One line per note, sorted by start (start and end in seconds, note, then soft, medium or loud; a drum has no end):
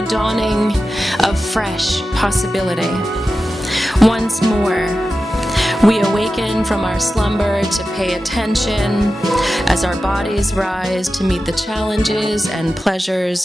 0.00 0.12 B1 medium
0.00 0.70 F#3 medium
0.00 0.70 A3 medium
0.00 0.71 C#4 medium
0.00 0.71 F#4 medium
0.06 0.18 E4 medium
0.06 0.77 E4 loud
0.06 closed hi-hat medium
0.17 0.35 B1 medium
0.28 0.40 D4 medium
0.28 snare soft
0.28 closed hi-hat medium
0.28 shaker soft
0.40 0.57 B1 medium
0.51 0.63 C#4 medium
0.51 kick medium
0.51 snare soft
0.51 closed hi-hat medium
0.73 0.83 B1 medium
0.73 3.91 F#3 medium
0.73 3.91 B3 medium
0.73 3.91 D4 medium
0.73 1.62 D4 medium
0.73 0.99 F#4 medium
0.73 3.92 F#4 medium
0.73 kick loud
0.73 closed hi-hat medium
0.73 shaker medium
0.97 1.24 F#2 medium
0.97 closed hi-hat medium
1.20 1.32 E4 medium
1.20 snare medium
1.20 closed hi-hat medium
1.32 1.41 D2 medium
1.43 1.55 F#4 medium
1.43 closed hi-hat medium
1.55 1.81 G#1 medium
1.66 1.79 E4 medium
1.66 closed hi-hat medium
1.89 1.98 E2 medium
1.89 2.01 D4 medium
1.89 2.54 F#4 medium
1.89 closed hi-hat medium
1.89 shaker soft
2.12 2.30 G#1 medium
2.12 2.25 C#4 medium
2.12 kick medium
2.12 closed hi-hat medium
2.35 2.44 B2 loud
2.35 2.59 F#4 medium
2.35 kick loud
2.35 closed hi-hat medium
2.35 shaker medium
2.57 2.85 B2 medium
2.57 2.81 F#4 medium
2.57 closed hi-hat medium
2.79 2.93 E4 medium
2.79 3.26 G#4 loud
2.79 snare medium
2.79 closed hi-hat medium
2.93 3.01 G#1 medium
3.03 3.16 F#4 medium
3.03 snare soft
3.03 closed hi-hat medium
3.03 shaker soft
3.15 3.33 B1 medium
3.27 3.39 E4 medium
3.27 3.69 F#4 medium
3.27 kick loud
3.27 closed hi-hat medium
3.38 3.55 E2 medium
3.49 3.62 D4 medium
3.49 closed hi-hat medium
3.49 shaker soft
3.60 3.78 B1 medium
3.72 3.84 C#4 medium
3.72 closed hi-hat medium
3.94 4.05 B1 medium
3.94 7.12 E3 medium
3.94 7.12 A3 medium
3.94 7.12 C#4 medium
3.94 7.13 E4 medium
3.94 4.42 E4 medium
3.94 4.20 F#4 medium
3.94 kick loud
3.94 closed hi-hat medium
3.94 shaker medium
4.19 4.45 E2 medium
4.19 snare soft
4.19 closed hi-hat medium
4.41 4.53 E4 medium
4.41 5.13 F#4 loud
4.41 snare loud
4.41 closed hi-hat medium
4.53 4.62 C#2 medium
4.64 4.76 F#4 medium
4.64 closed hi-hat medium
4.64 shaker soft
4.76 5.02 F#1 medium
4.87 4.99 E4 medium
4.87 closed hi-hat medium
5.10 5.19 C#2 medium
5.10 5.22 C#4 medium
5.10 6.47 E4 loud
5.10 closed hi-hat medium
5.10 shaker soft
5.33 5.51 F#1 medium
5.33 5.45 B3 medium
5.33 kick medium
5.33 closed hi-hat medium
5.56 5.65 B2 medium
5.56 5.81 F#4 medium
5.56 kick loud
5.56 closed hi-hat medium
5.56 shaker medium
5.80 6.06 B2 medium
5.80 closed hi-hat medium
6.02 6.14 E4 medium
6.02 snare loud
6.02 closed hi-hat medium
6.14 6.23 F#1 medium
6.25 6.37 F#4 medium
6.25 closed hi-hat medium
6.25 shaker medium
6.37 6.54 B1 medium
6.48 7.18 E4 loud
6.48 6.61 E4 medium
6.48 snare soft
6.48 closed hi-hat medium
6.59 6.77 C#2 medium
6.71 6.83 C#4 medium
6.71 closed hi-hat medium
6.82 7.00 B1 medium
6.94 7.07 B3 medium
6.94 kick medium
6.94 closed hi-hat medium
7.16 7.26 B1 loud
7.16 10.33 E3 medium
7.16 10.34 A3 medium
7.16 10.34 C#4 medium
7.16 10.34 E4 medium
7.16 7.40 F#4 medium
7.16 7.42 F#4 medium
7.16 kick medium
7.16 closed hi-hat medium
7.16 shaker soft
7.38 7.66 E2 loud
7.38 8.27 E4 medium
7.38 closed hi-hat medium
7.62 7.75 E4 medium
7.62 snare loud
7.62 closed hi-hat medium
7.74 7.83 C#2 medium
7.86 7.98 F#4 medium
7.86 snare soft
7.86 closed hi-hat medium
7.86 shaker soft
7.97 8.23 F#1 medium
8.08 8.20 E4 medium
8.08 closed hi-hat medium
8.31 8.40 C#2 medium
8.31 8.44 C#4 medium
8.31 closed hi-hat medium
8.31 shaker soft
8.55 8.72 F#1 medium
8.55 8.67 B3 medium
8.55 9.20 C#4 medium
8.55 kick medium
8.55 closed hi-hat medium
8.78 8.86 B2 loud
8.78 9.02 F#4 medium
8.78 kick loud
8.78 closed hi-hat medium
8.78 shaker medium
9.01 9.27 B2 medium
9.01 snare soft
9.01 closed hi-hat medium
9.23 9.47 E4 loud
9.23 9.36 E4 medium
9.23 snare loud
9.23 closed hi-hat medium
9.23 shaker soft
9.35 9.43 F#1 medium
9.46 9.92 C#4 medium
9.46 9.59 F#4 medium
9.46 snare soft
9.46 closed hi-hat medium
9.46 shaker soft
9.58 9.75 B1 medium
9.69 9.82 E4 medium
9.69 kick loud
9.69 snare soft
9.69 closed hi-hat medium
9.69 shaker soft
9.81 9.98 C#2 medium
9.91 10.17 B3 medium
9.91 10.05 C#4 medium
9.91 closed hi-hat medium
9.91 shaker soft
10.04 10.21 B1 medium
10.14 10.28 B3 medium
10.14 10.38 C#4 medium
10.14 closed hi-hat medium
10.14 shaker soft
10.37 10.55 F#1 medium
10.37 10.68 G#3 soft
10.37 10.68 A3 soft
10.37 10.68 E4 medium
10.37 kick loud
10.37 closed hi-hat medium
10.60 10.73 E4 medium
10.60 closed hi-hat medium
10.72 10.90 C#2 medium
10.83 10.96 B3 medium
10.83 snare medium
10.83 closed hi-hat medium
11.06 11.24 F#1 medium
11.06 11.19 C#4 medium
11.06 11.30 G#4 medium
11.06 closed hi-hat medium
11.29 11.42 C#4 medium
11.29 11.53 A4 medium
11.29 kick medium
11.29 closed hi-hat medium
11.41 11.58 F#1 medium
11.52 11.65 E4 medium
11.52 11.74 B4 medium
11.52 closed hi-hat medium
11.75 11.84 C#2 medium
11.75 11.87 E4 medium
11.75 11.97 A4 medium
11.75 closed hi-hat medium
11.97 12.16 F#1 medium
11.97 12.28 D3 soft
11.97 12.28 A3 soft
11.97 12.29 C#4 medium
11.97 12.20 F#4 medium
11.97 kick medium
11.97 closed hi-hat medium
12.21 12.33 D4 medium
12.21 12.82 F#4 medium
12.21 closed hi-hat medium
12.33 12.50 F#1 medium
12.44 12.56 B3 medium
12.44 snare medium
12.44 closed hi-hat medium
12.66 12.82 F#1 medium
12.66 12.79 D4 medium
12.66 closed hi-hat medium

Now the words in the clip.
dawning of fresh possibility. Once more, we awaken from our slumber to pay attention as our bodies rise to meet the challenges and pleasures